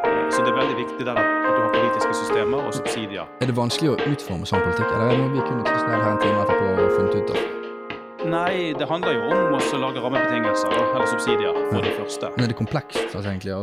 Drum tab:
CC |x---------------|----------------|----------------|----------------|
HH |--x-x-x-x-x-x-x-|x-x-x-x-x-x-x-x-|x-x-x-x-x-x-x-x-|x-x-x-x-x-x-----|
SD |----o-------o---|----o-------o---|----o-------o---|----o-------o---|
T2 |----------------|----------------|----------------|--------------o-|
FT |----------------|----------------|----------------|---------------o|
BD |o---o---o---o---|o---o---o---o---|o---o---o---o-o-|----o---o---o---|

CC |----------------|----------------|
HH |x-x-x-x-x-x-x-x-|x-x-x-x-x-x-x-x-|
SD |----o-------o---|----o-------o---|
T2 |----------------|----------------|
FT |----------------|----------------|
BD |o---o---o---o---|o---o---o---o---|